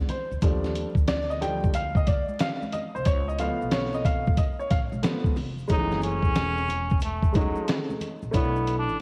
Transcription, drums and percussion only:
0.09 closed hi-hat, low conga, shaker
0.32 shaker
0.42 kick, closed hi-hat, shaker
0.64 snare, shaker
0.75 closed hi-hat, shaker
0.95 kick, shaker
1.08 snare, closed hi-hat, shaker
1.30 shaker
1.42 closed hi-hat, low conga, shaker
1.64 kick, high conga, shaker
1.74 closed hi-hat, shaker
1.95 kick, shaker
2.07 kick, closed hi-hat, high conga, shaker
2.28 high conga, shaker
2.39 snare, closed hi-hat, shaker
2.62 high conga, shaker
2.72 closed hi-hat, low conga, shaker
2.96 shaker
3.05 kick, closed hi-hat, shaker
3.29 shaker
3.39 closed hi-hat, shaker
3.62 shaker
3.71 snare, closed hi-hat, shaker
3.94 shaker
4.05 kick, closed hi-hat, low conga, shaker
4.26 kick, high conga, shaker
4.37 kick, closed hi-hat, shaker
4.60 shaker
4.70 kick, snare, closed hi-hat, high conga, shaker
4.93 high conga, shaker
5.03 snare, closed hi-hat, shaker
5.24 kick, high conga, shaker
5.36 open hi-hat, low conga, shaker
5.59 shaker
5.68 kick, closed hi-hat, shaker
5.91 snare, shaker
6.02 closed hi-hat, shaker
6.22 kick, shaker
6.35 snare, closed hi-hat, shaker
6.57 shaker
6.69 closed hi-hat, low conga, shaker
6.90 kick, high conga, shaker
7.00 closed hi-hat, shaker
7.23 kick, shaker
7.34 kick, closed hi-hat, high conga, shaker
7.55 high conga, shaker
7.68 snare, closed hi-hat, shaker
7.90 high conga, shaker
8.01 closed hi-hat, low conga, shaker
8.22 shaker
8.33 kick, closed hi-hat, shaker
8.56 shaker
8.67 closed hi-hat, shaker
8.89 shaker

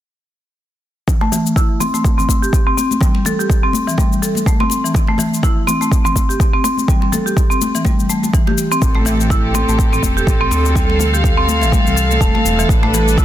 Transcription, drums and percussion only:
1.08 kick, low conga, shaker
1.21 muted conga
1.32 high conga, low conga, shaker
1.46 shaker
1.56 kick, muted conga, shaker
1.80 high conga, low conga, shaker
1.94 muted conga, shaker
2.04 kick, shaker
2.18 low conga, shaker
2.29 kick, muted conga, high conga, shaker
2.43 shaker
2.53 kick, shaker
2.77 muted conga, high conga, shaker
2.91 high conga, shaker
3.01 kick, low conga, shaker
3.15 muted conga
3.25 high conga, low conga, shaker
3.40 shaker
3.50 kick, muted conga, shaker
3.73 high conga, shaker
3.88 muted conga, shaker
3.98 kick, high conga, shaker
4.13 shaker
4.23 muted conga, shaker
4.35 high conga, shaker
4.46 kick, shaker
4.60 high conga
4.70 muted conga, shaker
4.86 shaker
4.94 kick, low conga, shaker
5.07 muted conga
5.18 high conga, low conga, shaker
5.34 shaker
5.43 kick, muted conga, shaker
5.67 high conga, low conga, shaker
5.81 muted conga, shaker
5.92 kick, shaker
6.05 low conga, shaker
6.15 kick, muted conga, high conga, shaker
6.30 shaker
6.40 kick, shaker
6.64 muted conga, high conga, shaker
6.77 high conga, shaker
6.88 kick, low conga, shaker
7.02 muted conga
7.13 high conga, low conga, shaker
7.27 shaker
7.37 kick, muted conga, shaker
7.51 shaker
7.62 high conga, shaker
7.75 muted conga, shaker
7.85 kick, high conga, shaker
8.00 shaker
8.09 muted conga, shaker
8.23 high conga, shaker
8.33 kick, shaker
8.47 high conga
8.58 muted conga, shaker
8.72 shaker
8.82 kick, low conga, shaker
8.95 muted conga
9.05 high conga, low conga, shaker
9.21 shaker
9.30 kick, muted conga, shaker
9.54 high conga, low conga, shaker
9.69 muted conga, shaker
9.79 kick, shaker
9.93 low conga, shaker
10.03 kick, muted conga, high conga, shaker
10.17 shaker
10.27 kick, shaker
10.51 muted conga, high conga, shaker
10.66 high conga, shaker
10.75 kick, low conga, shaker
10.90 muted conga
10.99 high conga, low conga, shaker
11.14 shaker
11.24 kick, muted conga, shaker
11.49 high conga, shaker
11.61 muted conga, shaker
11.72 kick, high conga, shaker
11.87 shaker
11.97 muted conga, shaker
12.11 high conga, shaker
12.21 kick, shaker
12.35 high conga
12.46 muted conga, shaker
12.59 shaker
12.69 kick, low conga, shaker
12.83 muted conga
12.94 high conga, low conga, shaker
13.08 shaker
13.18 kick, muted conga, shaker

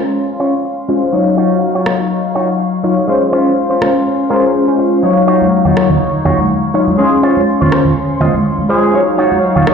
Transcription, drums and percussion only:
1.86 cross-stick
3.82 cross-stick
5.04 tambourine
5.17 tambourine
5.27 tambourine
5.41 tambourine, high conga
5.51 tambourine
5.65 tambourine, low conga
5.77 cross-stick
5.90 tambourine, low conga
6.01 tambourine
6.14 tambourine
6.25 tambourine, low conga
6.39 tambourine, high conga
6.49 tambourine
6.63 tambourine
6.74 tambourine
6.87 tambourine, high conga
6.99 tambourine
7.12 tambourine
7.23 tambourine
7.37 tambourine, high conga
7.48 tambourine
7.61 tambourine, low conga
7.72 cross-stick
7.85 tambourine, low conga
7.96 tambourine
8.09 tambourine
8.21 tambourine, high conga, low conga
8.34 tambourine, high conga
8.45 tambourine
8.58 tambourine, high conga
8.69 tambourine
8.82 tambourine
8.94 tambourine
9.07 tambourine
9.18 tambourine
9.31 tambourine, high conga
9.42 tambourine
9.56 tambourine, low conga
9.67 cross-stick, tambourine

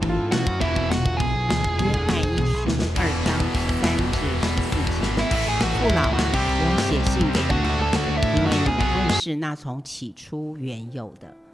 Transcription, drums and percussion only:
0.02 kick, crash
0.32 snare, crash
0.47 kick
0.61 kick, crash
0.76 kick
0.91 snare, crash
1.06 kick
1.20 kick, crash
1.50 snare, crash
1.64 kick
1.79 kick, crash
1.94 kick
2.08 snare, crash
2.23 kick
2.38 kick, crash
2.68 snare
2.82 snare
2.96 kick, crash
3.26 snare, open hi-hat
3.40 kick
3.55 kick, open hi-hat
3.69 kick
3.84 snare, open hi-hat
3.99 kick
4.13 kick, open hi-hat
4.43 snare, open hi-hat
4.58 kick
4.72 kick, open hi-hat
4.87 kick
5.03 snare
5.17 snare
5.31 kick, crash
5.60 snare, crash
5.90 kick, crash
6.04 kick
6.18 snare, crash
6.33 kick, crash
6.49 crash
6.78 snare, crash
7.06 kick, crash
7.21 kick
7.35 snare, crash
7.50 kick
7.64 crash
7.93 snare, crash
8.23 kick, crash
8.37 kick
8.52 snare, crash
8.66 kick
8.80 kick, crash
9.09 snare, crash

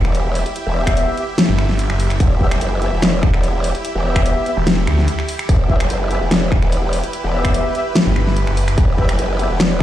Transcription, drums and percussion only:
0.05 finger snap
0.15 closed hi-hat
0.35 open hi-hat
0.46 closed hi-hat
0.56 closed hi-hat
0.87 finger snap, kick, closed hi-hat
0.97 closed hi-hat
1.17 closed hi-hat
1.38 snare, closed hi-hat
1.59 finger snap
1.69 snare
1.79 closed hi-hat
1.90 finger snap
2.00 open hi-hat
2.10 finger snap, closed hi-hat
2.20 kick, closed hi-hat
2.41 kick
2.51 finger snap, closed hi-hat
2.61 closed hi-hat
2.82 closed hi-hat
3.02 finger snap, snare, closed hi-hat
3.23 finger snap, kick
3.34 finger snap
3.44 closed hi-hat
3.64 open hi-hat
3.75 closed hi-hat
3.85 closed hi-hat
4.16 finger snap, kick, closed hi-hat
4.26 closed hi-hat
4.46 closed hi-hat
4.67 snare, closed hi-hat
4.87 finger snap
4.98 snare
5.08 closed hi-hat
5.19 finger snap
5.29 open hi-hat
5.39 finger snap, closed hi-hat
5.49 kick, closed hi-hat
5.70 kick
5.80 finger snap, closed hi-hat
5.90 closed hi-hat
6.11 closed hi-hat
6.31 finger snap, snare, closed hi-hat
6.52 finger snap, kick
6.62 finger snap
6.72 closed hi-hat
6.93 open hi-hat
7.04 closed hi-hat
7.13 closed hi-hat
7.45 finger snap, kick, closed hi-hat
7.54 closed hi-hat
7.75 closed hi-hat
7.96 snare, closed hi-hat
8.16 finger snap
8.27 snare
8.37 closed hi-hat
8.47 finger snap
8.57 open hi-hat
8.68 finger snap, closed hi-hat
8.78 kick, closed hi-hat
8.98 kick
9.09 finger snap, closed hi-hat
9.19 closed hi-hat
9.39 closed hi-hat
9.60 finger snap, snare, closed hi-hat

